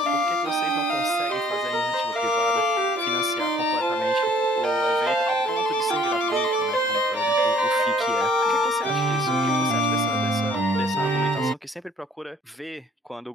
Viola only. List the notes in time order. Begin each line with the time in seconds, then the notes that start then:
0.05 D4
0.26 F4
0.47 D#4
0.67 D4
0.89 D#4
1.09 F4
1.30 G4
1.51 G#4
1.72 A#4
1.93 C5
2.14 A#4
2.56 A4
2.77 G4
2.98 F4
3.39 D#4
3.81 F4
4.01 C5
4.22 A4
4.64 A#4
5.06 C5
5.48 A4
5.90 F4
6.32 A4
6.74 C5
7.16 D5
7.58 C5
8.00 A#4
8.85 G4
9.27 F4
9.48 D#4
9.69 D4
10.11 C4
10.54 D4
10.75 A#4
10.96 G4
11.38 A4